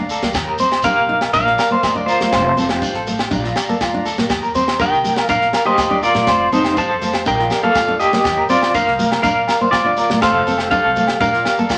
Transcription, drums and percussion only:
0.10 shekere medium
0.22 snare medium
0.22 shekere soft
0.33 kick loud
0.33 snare medium
0.33 low agogo medium
0.33 shekere loud
0.58 shekere medium
0.72 snare medium
0.72 low agogo medium
0.82 kick loud
0.82 shekere loud
1.21 snare medium
1.21 low agogo medium
1.33 kick loud
1.33 shekere loud
1.47 snare soft
1.58 snare medium
1.58 low agogo medium
1.58 shekere medium
1.83 kick medium
1.83 snare medium
1.83 low agogo medium
1.83 shekere loud
2.08 shekere medium
2.21 snare medium
2.21 shekere soft
2.32 kick loud
2.32 snare medium
2.32 low agogo medium
2.32 shekere medium
2.58 shekere medium
2.69 snare medium
2.69 low agogo medium
2.82 kick medium
2.82 shekere medium
2.94 snare soft
3.07 shekere medium
3.19 snare medium
3.19 low agogo medium
3.31 kick medium
3.31 shekere medium
3.44 snare soft
3.44 shekere soft
3.56 snare medium
3.56 low agogo medium
3.56 shekere medium
3.69 shekere soft
3.81 kick loud
3.81 snare medium
3.81 low agogo medium
3.81 shekere medium
4.06 snare soft
4.06 shekere medium
4.18 snare medium
4.18 shekere soft
4.29 kick loud
4.29 snare medium
4.29 low agogo medium
4.29 shekere loud
4.43 shekere soft
4.55 shekere medium
4.68 snare medium
4.68 low agogo medium
4.68 shekere soft
4.80 kick medium
4.80 shekere medium
4.93 shekere soft
5.05 snare soft
5.05 shekere medium
5.17 snare medium
5.17 low agogo medium
5.17 shekere soft
5.28 kick medium
5.28 shekere loud
5.41 snare soft
5.53 snare medium
5.53 low agogo medium
5.53 shekere medium
5.78 kick medium
5.78 snare medium
5.78 low agogo medium
5.78 shekere medium
6.03 shekere medium
6.15 snare medium
6.15 shekere soft
6.27 kick loud
6.27 snare medium
6.27 low agogo medium
6.27 shekere loud
6.53 shekere medium
6.64 snare medium
6.64 low agogo medium
6.77 kick loud
6.77 shekere medium
7.02 snare soft
7.02 shekere medium
7.14 snare medium
7.14 low agogo medium
7.26 kick loud
7.26 shekere loud
7.39 snare soft
7.50 snare medium
7.50 low agogo medium
7.50 shekere medium
7.75 kick medium
7.75 snare medium
7.75 low agogo medium
7.75 shekere loud
8.00 snare soft
8.00 shekere medium
8.13 snare medium
8.13 shekere soft
8.24 kick loud
8.24 snare medium
8.24 low agogo medium
8.24 shekere loud
8.49 shekere medium
8.62 snare medium
8.62 low agogo medium
8.75 kick medium
8.75 shekere loud
8.88 snare soft
8.99 shekere medium
9.11 snare medium
9.11 low agogo medium
9.24 kick loud
9.24 shekere loud
9.48 snare medium
9.48 low agogo medium
9.48 shekere medium
9.72 kick medium
9.72 snare medium
9.72 low agogo medium
9.72 shekere medium
9.97 snare soft
9.97 shekere medium
10.10 snare medium
10.10 shekere soft
10.21 kick loud
10.21 snare medium
10.21 low agogo medium
10.21 shekere medium
10.47 shekere medium
10.58 snare medium
10.58 low agogo medium
10.71 kick loud
10.71 shekere medium
10.96 shekere medium
11.07 snare medium
11.07 low agogo medium
11.21 kick medium
11.21 shekere medium
11.33 snare soft
11.33 shekere soft
11.45 snare medium
11.45 low agogo medium
11.45 shekere medium
11.58 shekere soft
11.69 kick medium
11.69 snare medium
11.69 low agogo medium
11.69 shekere medium

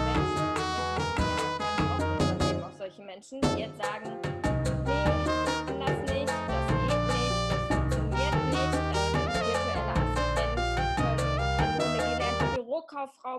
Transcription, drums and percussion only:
0.15 high bongo medium
0.15 low bongo medium
0.15 high conga medium
0.15 high timbale medium
0.15 low timbale medium
0.15 maracas soft
0.36 high conga medium
0.36 maracas medium
0.56 high bongo medium
0.56 high conga soft
0.56 high timbale medium
0.56 maracas loud
0.78 high conga soft
0.78 maracas soft
0.97 high bongo medium
0.97 high conga medium
0.97 high timbale medium
0.97 low timbale medium
0.97 maracas soft
1.17 high conga soft
1.17 low conga medium
1.17 high timbale loud
1.17 maracas medium
1.37 high bongo medium
1.37 high conga soft
1.37 high timbale medium
1.37 maracas loud
1.59 high conga soft
1.59 maracas soft
1.78 high bongo medium
1.78 low bongo medium
1.78 high conga medium
1.78 high timbale loud
1.78 low timbale medium
1.78 maracas soft
2.00 high conga soft
2.00 maracas medium
2.20 low bongo loud
2.20 high conga loud
2.20 high timbale loud
2.20 maracas medium
2.40 low bongo loud
2.40 high conga loud
2.40 high timbale loud
2.40 maracas medium
3.43 low bongo loud
3.43 high conga loud
3.43 high timbale loud
3.43 maracas loud
3.83 cowbell loud
3.83 high conga soft
3.83 low agogo loud
3.83 maracas medium
4.04 high conga soft
4.04 maracas soft
4.24 cowbell medium
4.24 high conga medium
4.24 low timbale medium
4.24 low agogo medium
4.24 maracas soft
4.44 cowbell medium
4.44 high conga soft
4.44 low conga medium
4.44 low agogo loud
4.44 maracas medium
4.65 cowbell loud
4.65 high conga soft
4.65 low conga medium
4.65 maracas loud
4.86 high conga soft
4.86 maracas soft
5.06 cowbell medium
5.06 high conga loud
5.06 low timbale medium
5.06 low agogo loud
5.06 maracas soft
5.26 maracas medium
5.46 cowbell loud
5.46 high conga soft
5.46 low agogo medium
5.46 maracas medium
5.67 high conga soft
5.67 maracas soft
5.87 cowbell medium
5.87 high conga loud
5.87 low timbale medium
5.87 low agogo loud
5.87 maracas soft
6.07 cowbell medium
6.07 high conga soft
6.07 low agogo medium
6.07 maracas medium
6.27 cowbell loud
6.27 high conga soft
6.27 low agogo loud
6.27 maracas loud
6.48 high conga soft
6.48 maracas soft
6.68 cowbell medium
6.68 high conga loud
6.68 low timbale medium
6.68 low agogo medium
6.68 maracas soft
6.88 cowbell medium
6.88 low agogo medium
6.88 maracas medium
7.09 cowbell medium
7.09 high conga soft
7.09 low agogo loud
7.09 maracas medium
7.31 high conga soft
7.31 maracas soft
7.50 cowbell medium
7.50 high conga medium
7.50 low timbale medium
7.50 low agogo medium
7.50 maracas soft
7.71 cowbell medium
7.71 high conga soft
7.71 low conga loud
7.71 low agogo loud
7.71 maracas medium
7.92 cowbell loud
7.92 high conga soft
7.92 low conga medium
7.92 maracas loud
8.12 high conga soft
8.12 maracas soft
8.32 cowbell medium
8.32 high conga medium
8.32 low timbale medium
8.32 low agogo loud
8.32 maracas soft
8.52 maracas medium
8.72 cowbell loud
8.72 high conga soft
8.72 low agogo medium
8.72 maracas medium
8.92 high conga soft
8.92 maracas soft
9.14 cowbell medium
9.14 high conga loud
9.14 low timbale medium
9.14 low agogo loud
9.14 maracas soft
9.34 cowbell medium
9.34 high conga soft
9.34 low agogo medium
9.34 maracas medium
9.54 cowbell loud
9.54 high conga soft
9.54 low agogo loud
9.54 maracas medium
9.75 high conga soft
9.75 maracas soft
9.95 cowbell medium
9.95 high conga loud
9.95 low timbale medium
9.95 low agogo medium
9.95 maracas soft
10.16 cowbell medium
10.16 low agogo medium
10.16 maracas medium
10.36 cowbell loud
10.36 high conga soft
10.36 low agogo loud
10.36 maracas medium
10.57 high conga soft
10.57 maracas soft
10.77 cowbell medium
10.77 high conga medium
10.77 low timbale medium
10.77 low agogo medium
10.77 maracas soft
10.97 cowbell medium
10.97 high conga soft
10.97 low conga medium
10.97 low agogo loud
10.97 maracas medium
11.18 cowbell loud
11.18 high conga soft
11.18 maracas loud
11.38 high conga soft
11.38 maracas soft
11.59 cowbell medium
11.59 high conga medium
11.59 low timbale medium
11.59 low agogo loud
11.59 maracas soft
11.80 high conga soft
11.80 maracas medium
11.99 cowbell loud
11.99 high conga soft
11.99 low agogo medium
11.99 maracas medium
12.20 high conga soft
12.20 maracas soft
12.40 cowbell medium
12.40 high conga loud
12.40 low timbale medium
12.40 low agogo loud
12.40 maracas soft

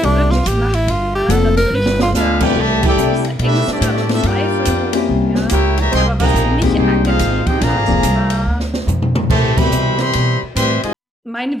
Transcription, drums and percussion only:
0.03 ride medium
0.32 snare medium
0.46 hi-hat pedal medium
0.46 ride medium
0.74 ride medium
0.88 ride medium
1.30 hi-hat pedal medium
1.30 ride medium
1.57 snare soft
1.57 ride soft
1.86 snare medium
1.99 snare loud
2.15 snare medium
2.15 hi-hat pedal medium
2.41 kick medium
2.41 crash loud
2.83 kick loud
2.83 crash medium
2.98 hi-hat pedal medium
3.25 ride medium
3.39 ride medium
3.54 snare soft
3.67 snare medium
3.82 hi-hat pedal medium
3.82 ride medium
3.97 snare soft
4.09 snare medium
4.09 ride medium
4.23 ride medium
4.65 hi-hat pedal medium
4.65 ride medium
4.93 ride medium
5.35 snare medium
5.50 hi-hat pedal medium
5.50 ride medium
5.78 ride medium
5.93 ride medium
6.20 kick loud
6.20 crash medium
6.36 hi-hat pedal medium
6.62 kick medium
6.62 ride medium
7.05 ride medium
7.19 hi-hat pedal medium
7.19 ride medium
7.47 kick medium
7.47 ride medium
7.61 snare soft
7.61 ride medium
7.89 kick medium
8.03 hi-hat pedal medium
8.03 ride medium
8.30 ride medium
8.60 snare soft
8.74 snare medium
8.88 hi-hat pedal medium
8.88 mid tom medium
9.02 mid tom medium
9.15 mid tom loud
9.30 kick medium
9.30 crash medium
9.57 kick loud
9.57 crash medium
9.72 hi-hat pedal medium
9.99 snare soft
9.99 ride medium
10.13 ride medium
10.56 hi-hat pedal medium
10.56 ride medium
10.83 ride medium

